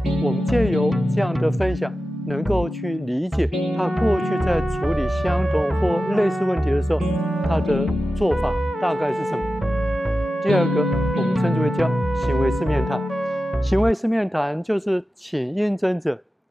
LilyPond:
<<
  \new Staff \with { instrumentName = "Flugelhorn" } { \time 4/4 \key b \minor \tempo 4 = 69 r1 | fis'4. d''8 cis''8 a'8 fis'8. r16 | d'4 r8 b'8 a'4 cis''4 | b'4 a'8 b'4 a'8 cis''8 r8 | }
  \new Staff \with { instrumentName = "FM electric piano" } { \clef bass \time 4/4 \key b \minor <d fis a cis'>8. <d fis a cis'>2~ <d fis a cis'>8. r8 | <e fis a cis'>8. <cis e fis a>2.~ <cis e fis a>16 | <e fis a cis''>8. <e fis a cis'>2.~ <e fis a cis'>16 | <d fis a cis'>8. <d fis a cis'>2.~ <d fis a cis'>16 | }
  \new Staff \with { instrumentName = "FM bass" } { \clef bass \time 4/4 \key b \minor b,,16 r16 b,,16 b,16 b,8 b,16 b,,16 r8. a,,16 r8. d,16 | r8 d,16 r16 d,,8 d,,16 d,16 d,8 d,16 r8. d,8~ | d,16 r16 d,16 d,,16 d,,8 d,,16 d,16 r8. a,,16 a,,8 a,,16 r16 | r8 b,,16 r16 b,8 b,16 b,,16 b,,8 b,,16 r8. b,,8 | }
>>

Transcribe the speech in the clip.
我们借由这样的分享，能够去理解他过去在处理相同或类似问题的时候，他的做法大概是什么。第二个，我们称之为叫行为式面谈。行为式面谈就是请应征者